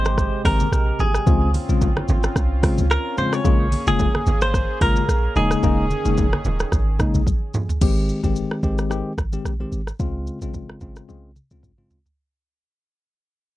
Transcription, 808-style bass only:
0.00 0.29 G#1 medium
0.45 0.64 G#1 loud
0.72 0.92 A#1 loud
0.99 1.19 G#1 medium
1.27 1.57 C#2 loud
1.69 1.97 A#1 medium
2.09 2.28 G#1 medium
2.36 2.66 C2 loud
2.78 2.98 C#2 medium
3.45 3.75 A#1 loud
3.87 4.07 F1 medium
4.27 4.66 G#1 medium
4.81 5.01 G#1 loud
5.09 5.28 A#1 loud
5.36 5.55 D#1 loud
5.63 5.93 D#1 loud
6.06 6.34 F1 medium
6.45 6.65 D#1 medium
6.72 7.03 G#1 loud
7.14 7.34 A#1 medium
7.81 8.12 G#1 loud
8.24 8.43 G1 medium
8.63 9.02 G#1 medium
9.18 9.37 G#1 medium
9.45 9.65 A#1 medium
9.72 9.92 G#1 medium
10.00 10.30 C#2 loud
10.42 10.70 A#1 medium
10.81 11.01 G#1 medium
11.09 11.39 C2 medium
11.51 11.71 C#2 medium

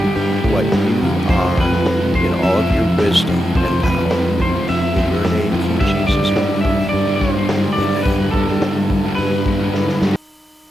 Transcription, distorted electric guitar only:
0.03 0.33 D3 medium
0.03 0.31 G3 medium
0.32 0.46 D3 medium
0.32 0.47 G3 medium
0.46 0.73 G2 medium
0.46 0.63 D3 medium
0.46 0.60 G3 medium
0.61 0.74 D3 medium
0.61 0.76 G3 medium
0.74 1.01 G2 medium
0.74 1.02 D3 medium
0.74 1.03 G3 medium
1.02 1.28 G2 medium
1.02 1.18 D3 medium
1.02 1.16 G3 medium
1.17 1.30 D3 medium
1.17 1.29 G3 medium
1.30 1.58 F2 medium
1.30 1.58 C3 medium
1.30 1.60 F3 medium
1.58 1.86 F2 medium
1.58 1.74 C3 medium
1.58 1.72 F3 medium
1.72 1.87 C3 medium
1.72 1.89 F3 medium
1.87 2.70 F2 medium
1.87 2.01 C3 medium
1.87 2.00 F3 loud
2.00 2.31 C3 medium
2.00 2.28 F3 medium
2.30 2.58 C3 medium
2.30 2.56 F3 medium
2.58 2.71 C3 medium
2.58 2.72 F3 medium
2.71 2.98 F2 medium
2.71 2.86 C3 medium
2.71 2.83 F3 medium
2.85 2.99 C3 medium
2.85 3.00 F3 medium
2.99 3.25 F2 loud
2.99 3.26 C3 loud
2.99 3.27 F3 loud
3.26 3.53 F2 medium
3.26 3.42 C3 medium
3.26 3.39 F3 medium
3.41 3.55 C3 medium
3.41 3.56 F3 medium
3.55 3.82 F2 medium
3.55 3.83 C3 medium
3.55 3.84 F3 medium
3.83 4.11 F2 medium
3.83 3.98 C3 medium
3.83 3.96 F3 medium
3.97 4.11 C3 medium
3.97 4.13 F3 medium
4.12 4.54 F2 medium
4.12 4.27 C3 loud
4.12 4.24 F3 loud
4.26 4.55 C3 soft
4.26 4.52 F3 medium
4.53 4.82 C3 medium
4.53 4.80 F3 medium
4.81 4.96 C3 medium
4.81 4.97 F3 medium
4.96 5.23 F2 medium
4.96 5.10 C3 medium
4.96 5.09 F3 medium
5.10 5.24 C3 medium
5.10 5.25 F3 medium
5.24 5.51 F2 loud
5.24 5.52 C3 loud
5.24 5.54 F3 loud
5.52 5.79 F2 medium
5.52 5.67 C3 medium
5.52 5.65 F3 medium
5.66 5.80 C3 medium
5.66 5.79 F3 medium
5.80 6.08 G2 medium
5.80 6.09 D3 medium
5.80 6.11 G3 medium
6.09 6.35 G2 medium
6.09 6.23 D3 medium
6.09 6.22 G3 medium
6.22 6.36 D3 medium
6.22 6.38 G3 medium
6.36 7.20 G2 medium
6.36 6.51 D3 loud
6.36 6.50 G3 loud
6.51 6.79 D3 medium
6.51 6.77 G3 medium
6.78 7.07 D3 medium
6.78 7.05 G3 medium
7.06 7.21 D3 medium
7.06 7.21 G3 medium
7.21 7.48 G2 medium
7.21 7.35 D3 medium
7.21 7.34 G3 medium
7.35 7.49 D3 medium
7.35 7.50 G3 medium
7.49 7.76 G2 loud
7.49 7.77 D3 loud
7.49 7.78 G3 loud
7.77 8.04 G2 medium
7.77 7.92 D3 medium
7.77 7.89 G3 medium
7.91 8.05 D3 medium
7.91 8.06 G3 medium
8.05 8.33 G2 medium
8.05 8.35 D3 medium
8.05 8.35 G3 medium
8.34 8.60 G2 medium
8.34 8.49 D3 medium
8.34 8.47 G3 medium
8.48 8.62 D3 medium
8.48 8.63 G3 medium
8.61 9.04 G2 medium
8.61 8.77 D3 medium
8.61 8.74 G3 loud
8.75 9.06 D3 medium
8.75 9.04 G3 medium
9.05 9.34 D3 medium
9.05 9.31 G3 medium
9.32 9.46 D3 medium
9.32 9.47 G3 medium
9.46 9.72 G2 medium
9.46 9.61 D3 medium
9.46 9.59 G3 medium
9.60 9.74 D3 medium
9.60 9.75 G3 medium
9.73 10.00 G2 medium
9.73 10.02 D3 medium
9.73 10.03 G3 medium
10.02 10.16 G2 medium
10.02 10.16 D3 medium
10.02 10.14 G3 medium

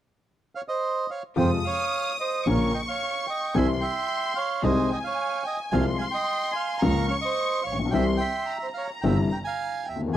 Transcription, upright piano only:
1.36 1.60 F2 medium
1.36 1.60 C3 medium
1.36 1.60 F3 medium
1.36 1.60 G#3 medium
1.36 1.60 F4 medium
2.47 2.70 A#1 medium
2.47 2.70 A#2 medium
2.47 2.70 C#3 medium
2.47 2.70 F3 medium
2.47 2.70 A#3 medium
2.47 2.70 F4 medium
3.54 3.78 C2 medium
3.54 3.78 C3 medium
3.54 3.78 E3 medium
3.54 3.78 G3 medium
3.54 3.78 E4 medium
4.62 4.86 C2 medium
4.62 4.87 C3 medium
4.62 4.87 D#3 medium
4.62 4.87 G#3 medium
4.62 4.87 D#4 medium
5.72 5.96 C2 medium
5.72 5.96 C3 medium
5.72 5.96 F3 medium
5.72 5.96 G#3 medium
5.72 5.96 F4 medium
6.82 7.06 C#2 medium
6.82 7.06 C#3 medium
6.82 7.06 F3 medium
6.82 7.06 A#3 medium
6.82 7.06 F4 medium
7.72 7.79 A1 soft
7.79 7.86 A#1 soft
7.85 7.93 B1 medium
7.93 8.16 C2 medium
7.93 8.16 C3 medium
7.93 8.16 E3 medium
7.93 8.16 G3 medium
7.93 8.16 E4 medium
9.04 9.27 G1 medium
9.04 9.27 G2 medium
9.04 9.27 C3 medium
9.04 9.27 E3 medium
9.04 9.27 G3 medium
9.04 9.27 E4 medium
9.96 10.02 D2 soft
10.02 10.09 D#2 soft
10.08 10.15 E2 medium

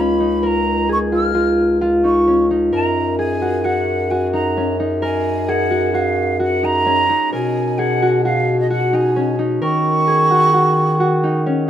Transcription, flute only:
0.00 0.47 B5 medium
0.46 0.90 A#5 medium
0.92 0.98 C#6 medium
1.14 1.78 F6 medium
2.04 2.46 C#6 medium
2.73 3.16 A#5 medium
3.18 3.65 G#5 medium
3.64 4.12 F#5 medium
4.10 4.32 G#5 medium
4.33 4.76 A#5 medium
5.03 5.50 G#5 medium
5.49 5.96 F#5 medium
5.95 6.40 F5 medium
6.42 6.66 F#5 medium
6.64 7.33 A#5 medium
7.33 7.79 G#5 medium
7.78 8.24 F#5 medium
8.24 8.56 F5 medium
8.59 8.70 D#5 medium
8.70 8.96 F#5 medium
8.94 9.36 G#5 medium
9.62 11.42 C#6 loud

